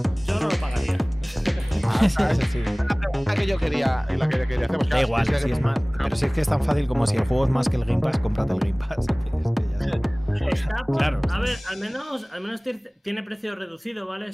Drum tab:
HH |xoo-x-oxxxo-xxo-|x-o-x-oxxxo-xxo-|xoo---oxxxo---o-|--o---ox-xo---o-|
SH |x-xx--xxx-xx--xx|x-xxx-xxx-xxx-xx|x-xx--xx--xx--xx|--x---xx--xx--xx|
CP |----x-------x---|----x-x-----x---|----x-------x---|----x-------x---|
BD |o---o---o---o---|o--oo---o---o---|o---o---o---o---|o--oo---o---o---|

HH |-oo---ox--o---o-|--o---ox--ox----|----------------|
SH |--xx--xx--xx--xx|--x---xx--xx----|----------------|
CP |----x-------x---|----x-x-----x---|----------------|
BD |o---o---o---o---|o--oo---o---o-o-|----------------|